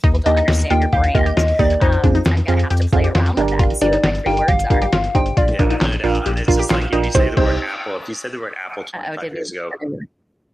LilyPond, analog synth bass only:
\new Staff \with { instrumentName = "Analog synth bass" } { \clef bass \time 4/4 \key c \minor \tempo 4 = 135 ees,8 ees,8 ees,8 ees,8 ees,8 ees,8 ees,8 ees,8 | f,8 f,8 f,8 f,8 f,8 f,8 f,8 g,,8~ | g,,8 g,,8 g,,8 g,,8 g,,8 g,,8 g,,8 g,,8 | bes,,8 bes,,8 bes,,8 bes,,8 bes,,8 bes,,8 bes,,8 bes,,8 |
c,8 c,8 r2. | }